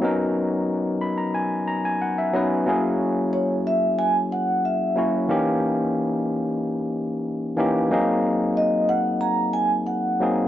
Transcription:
X:1
M:4/4
L:1/16
Q:1/4=91
K:D#phr
V:1 name="Vibraphone"
z16 | z4 c2 e2 g2 f2 e3 z | z16 | z4 d2 f2 a2 g2 f3 z |]
V:2 name="Tine electric piano"
[F,B,CDA]6 b a g2 a g f e [F,B,CDBd]2 | [F,A,CEG]6 z8 [F,A,CEF]2 | [E,A,CD=G]6 z8 [E,A,CDG]2 | [F,A,^B,DG]6 z8 [F,A,B,DG]2 |]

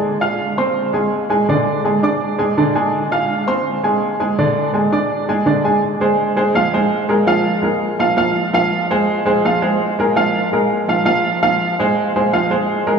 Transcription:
X:1
M:4/4
L:1/8
Q:1/4=166
K:Fdor
V:1 name="Upright piano"
[A,Aa] [Fff']2 [Ccc']2 [A,Aa]2 [A,Aa] | [D,Dd]2 [A,Aa] [Ddd']2 [A,Aa] [D,Dd] [A,Aa]- | [A,Aa] [Fff']2 [Ccc']2 [A,Aa]2 [A,Aa] | [D,Dd]2 [A,Aa] [Ddd']2 [A,Aa] [D,Dd] [A,Aa] |
z [A,Ac]2 [A,Ac] [F,Ff] [A,Ac]2 [A,AB] | [F,Ff]2 [A,AB]2 [F,Ff] [F,Ff]2 [F,Ff]- | [F,Ff] [A,Ac]2 [A,Ac] [F,Ff] [A,Ac]2 [A,AB] | [F,Ff]2 [A,AB]2 [F,Ff] [F,Ff]2 [F,Ff]- |
[F,Ff] [A,Ac]2 [A,Ac] [F,Ff] [A,Ac]2 [A,AB] |]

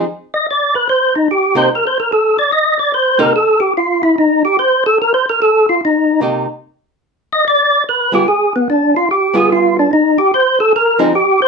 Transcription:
X:1
M:4/4
L:1/8
Q:"Swing" 1/4=146
K:Gm
V:1 name="Tonewheel organ"
z e d =B c E G c | (3B c B A d e d c B | A G F =E _E G c A | (3B c B A F E2 z2 |
z3 e d2 =B G | _A =B, D F G A F D | E G c A B E G c |]
V:2 name="Hollow-body jazz guitar"
z6 z [C,B,EG] | z6 z [C,B,EG] | z8 | z6 [C,B,EG] z |
z6 z [G,=B,F_A] | z4 z [G,=B,F_A]3 | z4 z [F,CE_A] z2 |]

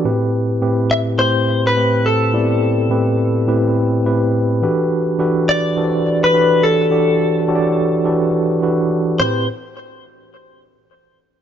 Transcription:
X:1
M:4/4
L:1/16
Q:"Swing 16ths" 1/4=105
K:Em
V:1 name="Clean electric guitar"
z6 e2 c3 B3 A2- | A8- A2 z6 | z6 d4- d B3 A2- | A12 z4 |
c2 z12 z2 |]
V:2 name="Tine electric piano"
[A,,CEGB]4 [A,,CEGB]4 [A,,CEGc]4 [A,,CEGB]4 | [A,,B,CEGd]4 [A,,CEGB]4 [A,,CEGB]4 [A,,CEGB]4 | [E,DFGAB]4 [E,DFGAB]4 [E,DFGAcd]4 [E,DFGA^cd]4 | [E,DFGAd]4 [E,DFGA^cd]4 [E,DFGAB]4 [E,DFGAB]4 |
[A,,CEGB]2 z12 z2 |]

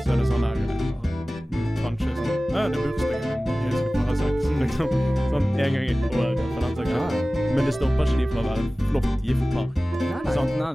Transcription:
X:1
M:4/4
L:1/8
Q:"Swing" 1/4=248
K:Cmix
V:1 name="Steel-string acoustic guitar"
g e4 z3 | z8 | z d c2 A2 d2 | c e2 z d2 c2 |
=B A3 B2 z c- | c6 z2 | z d c2 B3 A- | A B c2 c2 d e- |
e6- e z | z8 | z d3 c3 z |]
V:2 name="Clarinet"
B G4 z3 | z8 | z F F2 C2 F2 | F A2 z F2 F2 |
D D3 D2 z E- | E6 z2 | z F E2 E3 C- | C D _E2 E2 F G- |
G6- G z | z8 | z F3 _E3 z |]
V:3 name="Steel-string acoustic guitar"
[C,G,B,EG] z [C,G,B,EG] z [C,G,B,EG] [B,EG] [C,G,B,EG] z | [E,G,DE=B] z [E,G,DEB] z [E,G,^CEA] [CEA] [E,G,CEA] z | [D,F,CDA] z [D,F,CDA] z [D,F,CDA] [CDA] [D,F,CDA] z | [D,F,CDA] z [D,F,CDA] z [D,F,CDA] [CDA] [D,F,CDA] z |
[D,F,=B,DG] z [D,F,B,DG] z [D,F,B,DG] [B,DG] [D,F,B,DG] z | [C,G,B,EG] z [C,G,B,EG] z [C,G,B,EG] [B,EG] [C,G,B,EG] z | [C,G,B,EG] z [C,G,B,EG] z [C,G,B,EG] [B,EG] [C,G,B,EG] z | [F,C_EA] z [F,CEA] z [F,CEA] [CEA] [F,CEA] z |
[C,G,B,EG] z [C,G,B,EG] z [C,G,B,EG] [B,EG] [C,G,B,EG] z | [D,F,B,DG] z [D,F,B,DG] z [C,G,B,EG] [B,EG] [C,G,B,EG] z | [F,C_EA] z [F,CEA] z [F,CEA] [CEA] [F,CEA] z |]
V:4 name="Upright bass" clef=bass
C,,4 G,,,4 | E,,4 A,,,4 | D,,4 A,,,4 | D,,4 A,,,4 |
G,,,4 D,,4 | C,,4 G,,4 | C,,2 C,,2 D,,2 E,,2 | F,,4 A,,,2 B,,,2 |
C,,4 G,,,4 | G,,,4 C,,4 | F,,4 C,,4 |]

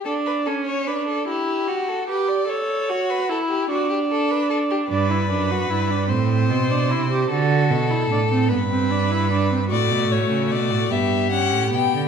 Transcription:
X:1
M:6/8
L:1/16
Q:3/8=50
K:Dmix
V:1 name="Violin"
z12 | z12 | z12 | z12 |
d2 ^c2 d2 e2 f2 g2 |]
V:2 name="Violin"
A B A ^c B A G3 A B d | ^c3 B A G F G A B A G | B6 c6 | A6 B6 |
F6 G6 |]
V:3 name="Viola"
D2 ^C2 D2 E2 F2 G2 | A2 F2 E2 D6 | D E D F E D C3 D E G | F3 E D C B, C D E D C |
A,6 B,2 ^C2 B,2 |]
V:4 name="Cello" clef=bass
z12 | z12 | G,,2 F,,2 G,,2 A,,2 B,,2 C,2 | D,2 B,,2 A,,2 G,,6 |
A,, B,, A,, ^C, B,, A,, G,,3 A,, B,, D, |]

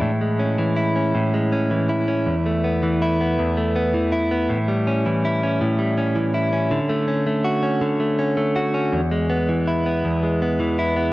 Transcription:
X:1
M:6/8
L:1/16
Q:3/8=54
K:A
V:1 name="Clean electric guitar"
A,, G, C E, E C A,, G, C E, E C | E,, A, B, E, E B, E,, A, B, E, E B, | A,, =G, C E, E C A,, G, C E, E C | D, A, C A, F C D, A, C A, F C |
E,, G, B, E, E B, E,, G, B, E, E B, |]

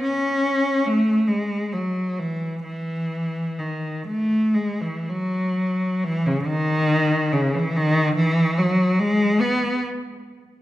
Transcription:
X:1
M:3/4
L:1/16
Q:1/4=70
K:F#dor
V:1 name="Cello" clef=bass
C4 A,2 G,2 F,2 E,2 | E,4 D,2 A,2 G, E, F,2- | F,2 E, C, D,4 C, E, D,2 | E,2 F,2 G,2 B,2 z4 |]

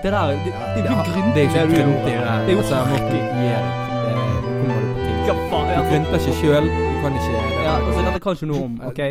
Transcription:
X:1
M:3/4
L:1/8
Q:1/4=110
K:G
V:1 name="Violin"
g2 g b a g | f2 e2 f2 | g2 g c' b a | g2 f2 e z |
a2 a ^c' b a |]
V:2 name="Viola"
z2 e2 d2 | c B c2 d c | B d3 G2 | B2 A G B A- |
A2 ^c2 d2 |]
V:3 name="Violin"
d B d B d B | d c d c d c | d B d B d B | G B G B G B |
A G A G A F |]
V:4 name="Cello" clef=bass
G,,2 G,,2 G,,2 | A,,2 A,,2 A,,2 | B,,2 B,,2 B,,2 | E,,2 E,,2 E,,2 |
E,,2 E,,2 D,,2 |]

